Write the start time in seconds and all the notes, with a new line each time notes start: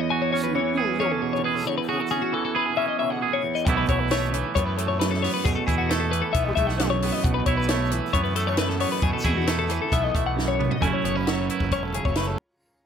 Already playing: E2 E3 B3 E4
0.00 D#5
0.10 F#4 G#5
0.22 C#5
0.32 C#4 C#5
0.44 B4
0.55 E3 C#5
0.77 G#4 B4
1.00 C#4 C#5
1.12 A4
1.22 B2 G#4
1.33 C#5
1.44 G#4 B4
1.55 A4
1.66 E2 C#5
1.78 B4
1.89 F#4 G#4
2.00 A4
2.11 C#4 G#4
2.22 F#4
2.32 E3 A4
2.45 A4
2.55 G#4 B4
2.66 G#4
2.77 C#4 E5
2.88 D#5
2.99 B2 E5
3.10 F#5
3.22 G#4
3.33 C#5
3.43 E2
3.55 D#5
3.65 B1 B2 E3 A3 B3 E4 F#5, kick, closed hi-hat
3.77 B4
3.88 B1 E4 C#5, kick, closed hi-hat
4.00 B4
4.11 A3 C#5, snare, closed hi-hat
4.33 E3 B4, closed hi-hat
4.55 F#2 B3 C#5, kick, closed hi-hat
4.66 B4
4.77 A3 A4, closed hi-hat
4.88 C#5
5.00 F#2 B4, snare, closed hi-hat
5.11 A4, snare
5.22 B3 C#5, snare, open hi-hat
5.34 B4
5.44 F#2 B2 G#4, kick, closed hi-hat
5.55 A4
5.67 E2 E4 G#4, kick, closed hi-hat
5.78 F#4
5.89 A3 A4, snare, closed hi-hat
6.00 A4
6.11 E3 B4, closed hi-hat
6.22 A4
6.33 B1 B3 E5, kick, closed hi-hat
6.44 D#5
6.55 B1 A3 E5, kick, closed hi-hat
6.67 F#5, snare
6.79 F#2, snare, closed hi-hat
6.90 C#5
7.02 B3, open hi-hat
7.12 D#5
7.24 B1 B2 F#5, kick, closed hi-hat
7.34 B4
7.46 B1 E4 C#5, kick, closed hi-hat
7.57 B4
7.69 A3 C#5, snare, closed hi-hat
7.91 E3 B4, closed hi-hat
8.13 F#2 B3 C#5, kick, closed hi-hat
8.24 B4
8.36 A3 A4, closed hi-hat
8.47 C#5
8.57 F#2 B4, snare, closed hi-hat
8.69 A4, snare
8.80 B3 C#5, open hi-hat
8.92 B4
9.02 F#2 B2 G#4, kick, closed hi-hat
9.13 A4
9.24 E2 E4 G#4, kick, closed hi-hat
9.37 F#4
9.47 A3 A4, snare, closed hi-hat
9.59 A4
9.69 E3 B4, closed hi-hat
9.82 A4
9.92 B1 B3 E5, kick, closed hi-hat
10.04 D#5
10.15 B1 A3 E5, kick, closed hi-hat
10.27 F#5
10.36 F#2, snare
10.48 C#5
10.59 B3, mid tom
10.71 D#5, floor tom
10.81 F#1 F#2 A3 C#4 E4 G#5, kick, closed hi-hat
10.93 C#5
11.04 F#1 B3 C#5, closed hi-hat
11.15 C#4 B4
11.27 F#3 C#5, snare, closed hi-hat
11.50 E4 B4, closed hi-hat
11.60 F#1, kick
11.71 E1 C#4 C#5, kick, closed hi-hat
11.83 A4
11.94 C#3 G#4, closed hi-hat
12.05 F#1 C#5, kick
12.15 A3 B4, snare, closed hi-hat
12.28 A4